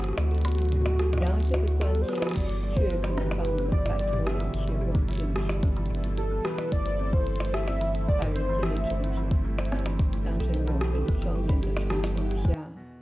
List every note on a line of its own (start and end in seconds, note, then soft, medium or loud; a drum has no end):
0.00 0.13 G1 loud
0.00 0.15 C3 medium
0.00 0.15 E3 medium
0.00 2.32 A3 medium
0.00 0.14 E4 medium
0.00 1.81 F#4 loud
0.00 0.15 A4 medium
0.00 2.37 D5 medium
0.00 2.37 B5 medium
0.00 cross-stick medium
0.00 closed hi-hat soft
0.04 closed hi-hat soft
0.08 cross-stick soft
0.13 cross-stick soft
0.18 1.53 D2 loud
0.18 2.34 D3 medium
0.18 2.34 F#3 medium
0.18 0.25 A3 medium
0.18 2.34 B3 medium
0.18 2.34 F#4 medium
0.18 closed hi-hat medium
0.18 percussion blips medium
0.31 0.39 A4 medium
0.31 closed hi-hat soft
0.35 closed hi-hat soft
0.38 closed hi-hat soft
0.41 closed hi-hat soft
0.45 0.49 B3 medium
0.45 closed hi-hat medium
0.45 percussion blips medium
0.48 closed hi-hat medium
0.52 closed hi-hat soft
0.55 closed hi-hat soft
0.58 0.63 F#3 medium
0.58 closed hi-hat medium
0.62 closed hi-hat soft
0.65 closed hi-hat soft
0.69 closed hi-hat soft
0.72 closed hi-hat medium
0.72 mid tom medium
0.77 mid tom medium
0.81 mid tom medium
0.86 0.93 A3 medium
0.86 closed hi-hat soft
0.86 mid tom soft
0.86 percussion blips medium
0.90 mid tom soft
0.95 mid tom soft
0.99 1.07 A4 medium
0.99 cross-stick loud
0.99 closed hi-hat medium
1.13 1.17 B3 medium
1.13 closed hi-hat medium
1.13 mid tom medium
1.13 percussion blips soft
1.18 percussion blips soft
1.22 percussion blips soft
1.27 1.31 F#3 loud
1.27 closed hi-hat medium
1.40 closed hi-hat soft
1.43 closed hi-hat soft
1.45 closed hi-hat soft
1.47 closed hi-hat soft
1.49 closed hi-hat soft
1.54 2.04 D2 medium
1.54 1.61 F#4 loud
1.54 percussion blips medium
1.68 1.75 F#4 medium
1.68 closed hi-hat soft
1.81 1.92 F#3 medium
1.81 2.03 A4 medium
1.81 closed hi-hat medium
1.81 percussion blips medium
1.95 1.99 B3 medium
1.95 closed hi-hat soft
2.02 2.10 C5 medium
2.08 2.19 B3 loud
2.08 2.37 B4 medium
2.08 cross-stick soft
2.08 closed hi-hat medium
2.13 cross-stick medium
2.13 closed hi-hat medium
2.18 cross-stick medium
2.22 2.33 F#4 loud
2.22 cross-stick medium
2.22 closed hi-hat medium
2.22 percussion blips medium
2.27 cross-stick medium
2.27 closed hi-hat medium
2.31 cross-stick loud
2.31 closed hi-hat medium
2.34 4.49 G1 loud
2.34 6.68 B2 medium
2.34 6.68 D3 medium
2.34 2.40 E3 loud
2.34 11.05 E4 medium
2.34 4.52 G4 medium
2.34 2.78 D5 loud
2.34 kick medium
2.34 closed hi-hat medium
2.36 6.68 G3 medium
2.36 closed hi-hat medium
2.36 crash loud
2.40 closed hi-hat soft
2.49 closed hi-hat soft
2.63 2.70 G3 medium
2.77 2.84 G4 medium
2.77 3.19 C5 loud
2.77 kick loud
2.77 closed hi-hat medium
2.90 2.95 B3 medium
2.90 closed hi-hat medium
3.04 3.08 E3 loud
3.04 percussion blips medium
3.18 3.71 B4 loud
3.18 cross-stick loud
3.31 3.39 G3 medium
3.31 percussion blips medium
3.45 3.52 G4 medium
3.45 closed hi-hat medium
3.58 3.63 B3 medium
3.58 closed hi-hat soft
3.72 3.77 E3 loud
3.72 3.97 D5 loud
3.72 kick loud
3.86 closed hi-hat medium
3.86 mid tom medium
3.86 percussion blips medium
3.99 4.07 G3 medium
3.99 4.28 D5 loud
3.99 closed hi-hat medium
4.13 4.20 G4 medium
4.13 mid tom medium
4.27 4.31 B3 medium
4.27 4.81 E5 loud
4.27 cross-stick loud
4.40 4.45 E3 loud
4.40 closed hi-hat medium
4.54 5.90 G1 loud
4.54 8.86 A4 medium
4.54 closed hi-hat medium
4.68 4.75 G3 medium
4.68 closed hi-hat soft
4.81 4.89 G4 medium
4.95 4.99 B3 medium
4.95 kick loud
4.95 closed hi-hat medium
5.08 5.13 E3 loud
5.08 closed hi-hat soft
5.11 closed hi-hat soft
5.13 closed hi-hat soft
5.15 closed hi-hat soft
5.18 closed hi-hat medium
5.20 closed hi-hat medium
5.36 5.43 G3 medium
5.36 cross-stick loud
5.49 5.57 G4 medium
5.49 percussion blips medium
5.63 5.67 B3 medium
5.63 kick loud
5.63 closed hi-hat medium
5.77 5.81 E3 loud
5.77 closed hi-hat soft
5.86 closed hi-hat soft
5.90 6.40 G1 medium
5.95 closed hi-hat soft
6.04 6.11 G3 medium
6.04 closed hi-hat medium
6.17 6.25 G4 medium
6.17 6.46 A4 medium
6.17 closed hi-hat medium
6.31 6.36 B3 medium
6.45 6.49 E3 loud
6.45 6.71 B4 medium
6.45 cross-stick loud
6.58 closed hi-hat medium
6.58 percussion blips soft
6.72 8.86 G1 loud
6.72 11.05 E3 medium
6.72 6.79 A3 medium
6.72 11.05 A3 medium
6.72 11.05 C4 medium
6.72 7.14 D5 loud
6.72 kick medium
6.72 closed hi-hat medium
6.86 6.93 C5 medium
6.86 closed hi-hat soft
6.99 7.04 C4 medium
7.13 7.17 E3 loud
7.13 7.55 C5 loud
7.13 kick loud
7.27 closed hi-hat soft
7.36 closed hi-hat soft
7.40 7.48 A3 medium
7.40 percussion blips medium
7.45 closed hi-hat medium
7.54 7.61 C5 medium
7.54 8.08 E5 loud
7.54 cross-stick loud
7.68 7.72 C4 medium
7.68 percussion blips medium
7.81 7.86 E3 loud
7.81 closed hi-hat medium
7.95 closed hi-hat soft
8.08 8.16 A3 medium
8.08 8.21 D5 loud
8.08 kick loud
8.22 8.29 C5 medium
8.22 closed hi-hat medium
8.22 mid tom medium
8.22 percussion blips soft
8.36 8.40 C4 medium
8.36 8.64 C5 loud
8.36 closed hi-hat medium
8.49 8.54 E3 loud
8.63 9.18 E5 loud
8.63 cross-stick loud
8.77 8.84 A3 medium
8.77 closed hi-hat medium
8.90 10.40 G1 loud
8.90 12.54 G4 medium
8.90 8.98 C5 medium
8.90 closed hi-hat medium
9.04 9.08 C4 medium
9.04 closed hi-hat soft
9.18 9.22 E3 loud
9.31 kick loud
9.31 closed hi-hat medium
9.45 9.52 A3 medium
9.59 9.66 C5 medium
9.59 closed hi-hat soft
9.59 percussion blips medium
9.65 closed hi-hat soft
9.72 9.77 C4 medium
9.72 cross-stick loud
9.72 closed hi-hat soft
9.79 closed hi-hat soft
9.86 9.90 E3 loud
9.86 closed hi-hat medium
9.86 percussion blips medium
9.99 kick loud
9.99 closed hi-hat medium
10.13 10.20 A3 medium
10.13 closed hi-hat soft
10.27 10.34 C4 medium
10.40 11.04 B1 medium
10.40 10.48 A4 loud
10.40 closed hi-hat medium
10.54 10.58 C5 medium
10.54 closed hi-hat medium
10.67 10.75 E3 loud
10.67 closed hi-hat soft
10.81 10.86 E3 medium
10.81 cross-stick loud
10.95 10.99 A4 loud
11.08 12.54 G1 loud
11.08 12.54 D3 medium
11.08 12.54 G3 medium
11.08 11.13 B3 medium
11.08 12.54 B3 medium
11.08 12.54 E4 medium
11.08 kick medium
11.08 closed hi-hat medium
11.22 11.26 E3 loud
11.22 closed hi-hat soft
11.36 11.47 G3 loud
11.49 11.57 G3 medium
11.49 kick loud
11.49 closed hi-hat medium
11.63 11.70 G4 medium
11.63 closed hi-hat medium
11.77 11.81 B3 medium
11.77 percussion blips medium
11.90 11.95 E3 loud
11.90 cross-stick loud
12.04 12.15 G3 loud
12.04 closed hi-hat medium
12.04 percussion blips medium
12.04 shaker medium
12.18 12.25 G3 medium
12.18 closed hi-hat medium
12.31 12.39 G4 medium
12.31 closed hi-hat soft
12.45 12.49 B3 medium
12.45 kick loud